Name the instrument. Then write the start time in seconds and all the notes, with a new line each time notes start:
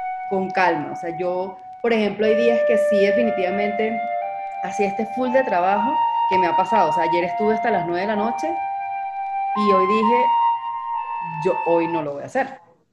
flute
Already playing: F#5
2.20 D5
3.22 F5
4.21 G5
5.25 A5
5.75 A#5
7.21 F5
8.14 G5
9.55 C6
10.02 A#5
10.93 A5